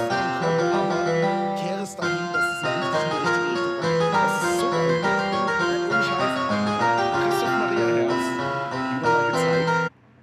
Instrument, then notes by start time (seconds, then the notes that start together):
harpsichord
0.10 C3 G4 C5
0.42 E3
0.59 F3
0.73 G3
0.90 F3
1.06 E3
1.23 G3
2.02 F3 F4 C5
2.34 F5
2.64 C3 D#5
2.82 C#5
2.93 D#3 C5
3.11 G#4
3.24 F3 A#4
3.55 C#5
3.82 E3 C5
4.00 G#4
4.12 G3 A#4
4.41 F3 C5
4.59 C#5
4.72 E3
4.89 C5
5.03 G3 A#4
5.19 C5
5.32 C#5
5.48 A#4
5.59 F3 C5
5.90 C#3 F5
6.07 C#5
6.19 C3 D#5
6.36 C#5
6.49 G#2 C5
6.67 G#4
6.79 A#2 A#4
6.98 G4
7.13 C#3 F4
7.31 G4
7.44 C3 F4
7.76 A#2
8.08 C3 E4
8.39 C#3
8.72 C3
9.04 A#2 A#4
9.33 E3 C4 C5
9.53 C5
9.67 A#4